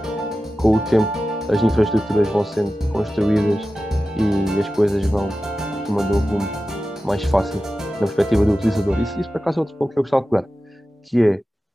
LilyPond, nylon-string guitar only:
\new Staff \with { instrumentName = "Nylon-string guitar" } { \time 4/4 \key d \minor \tempo 4 = 108 << { <d' a' c''>16 <d' a' c''>16 <d' a' c''>16 r16 <d' a' c''>16 <d' a' c''>16 <d' a' c''>16 r16 <d' a' c''>8. <d' a' c''>4 <d' g' bes'>16~ | <d' g' bes'>16 r16 <d' g' bes'>4 <d' g' bes'>8 <cis' g' bes'>8 r16 <cis' g' bes'>4 <c' f' a'>16~ | <c' f' a'>8 r16 <c' f' a'>8 <c' f' a'>4 <c' f' a'>8 <c' f' a'>8. <c' f' a'>16 r16 | <d' f' bes'>8 r16 <d' f' bes'>8 <d' f' bes'>8. <bes e' g'>16 <bes e' g'>8 <bes e' g'>8. <bes e' g'>16 r16 |
<d c' f' a'>1 | } \\ { bes4 f4 bes4 f4 | e4 e4 a4 e4 | d4 a,4 d4 a,4 | g4 d4 c4 g,4 |
r1 | } >> }